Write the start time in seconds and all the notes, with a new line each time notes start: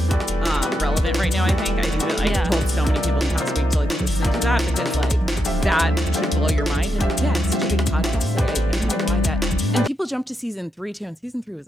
Already playing: E2 G3 A3 G4 B4 C5 D5
0.08 E3 A3 B3 F#4 G4 F#5, kick, closed hi-hat
0.12 A4 D5
0.20 snare
0.28 E1, closed hi-hat, shaker
0.45 snare, closed hi-hat
0.55 E1, high bongo, shaker
0.60 E3 B3 F#4 G4, closed hi-hat, shaker
0.64 A4 B4
0.72 snare, high bongo
0.80 E1, closed hi-hat
0.97 kick, closed hi-hat, shaker
1.06 B1 B4
1.14 snare, closed hi-hat
1.23 kick, high conga, shaker
1.32 E2, open hi-hat, shaker
1.46 E3 B3 F#4 G4, kick, closed hi-hat
1.50 A4 D5
1.58 snare
1.66 E1, closed hi-hat, shaker
1.83 snare, closed hi-hat
1.93 E1, shaker
1.98 E3 B3 F#4 G4, closed hi-hat, shaker
2.02 A4 D5
2.10 A4, snare, high bongo
2.17 E1, closed hi-hat
2.27 snare, high bongo
2.35 B4, kick, closed hi-hat, shaker
2.44 B1, high conga
2.51 E3 B3 F#4 G4 A4 D5, snare, closed hi-hat, high bongo
2.61 kick, snare, shaker
2.69 C2, open hi-hat, shaker
2.84 C3 F3 A#3 D#4 F4, kick, closed hi-hat
2.89 D5
2.96 snare
3.04 C2, closed hi-hat, shaker
3.21 snare, closed hi-hat
3.30 C2, high bongo, shaker
3.36 C3 A#3 D#4 F4, closed hi-hat, shaker
3.41 C5
3.47 snare, high bongo
3.56 C2, closed hi-hat
3.73 kick, closed hi-hat, shaker
3.82 G1
3.90 snare, closed hi-hat
3.99 kick, high conga, shaker
4.07 G1, open hi-hat, shaker
4.22 C3 A#3 D#4 F4, kick, closed hi-hat
4.27 D5
4.34 snare
4.42 C2, closed hi-hat, shaker
4.59 snare, closed hi-hat
4.69 C2, shaker
4.74 C3 A#3 D#4 F4, closed hi-hat, shaker
4.79 D5
4.85 snare, high bongo
4.94 C2, closed hi-hat
5.03 snare, high bongo
5.11 kick, closed hi-hat, shaker
5.20 G1, high conga
5.28 snare, closed hi-hat, high bongo
5.37 kick, snare, shaker
5.44 D1 D3 G3 A3 C4 F4 G4 C5 E5, open hi-hat, high conga, shaker
5.60 D3 A3 F4 G4 C5, kick, closed hi-hat
5.65 E5
5.72 snare
5.80 D2, closed hi-hat, shaker
5.97 snare, closed hi-hat
6.06 D2, high bongo, shaker
6.12 D3 A3 F4 G4, closed hi-hat, shaker
6.16 C5 D5
6.23 snare, high bongo
6.32 D2, closed hi-hat
6.49 kick, closed hi-hat, shaker
6.58 A1 A4
6.66 snare, closed hi-hat
6.75 kick, high conga, shaker
6.83 D1, open hi-hat, shaker
6.98 D3 A3 F4 G4 C5, kick, closed hi-hat
7.03 E5
7.10 snare
7.18 D2, closed hi-hat, shaker
7.35 snare, closed hi-hat
7.44 D2, shaker
7.50 D3 A3 F4 G4, closed hi-hat, shaker
7.54 C5 E5
7.62 snare, high bongo
7.70 D2, closed hi-hat
7.79 snare, high bongo
7.87 kick, closed hi-hat, shaker
7.96 A1, high conga
8.03 D3 A3 F4 G4 C5 E5, snare, closed hi-hat, high bongo
8.13 kick, snare, shaker
8.21 A2, open hi-hat, shaker
8.36 A3 C4 D4 G4 B4 C5, kick, closed hi-hat
8.41 D5
8.48 snare
8.56 A1, closed hi-hat, shaker
8.73 snare, closed hi-hat
8.82 A1, high bongo, shaker
8.88 A3 G4 B4 C5, closed hi-hat, shaker
8.93 D5
8.99 snare, high bongo
9.07 A1, closed hi-hat
9.25 kick, closed hi-hat, shaker
9.34 E1
9.42 snare, closed hi-hat
9.51 kick, high conga, shaker
9.59 A2, open hi-hat, shaker
9.74 A3 G4 B4 C5, closed hi-hat
9.79 D5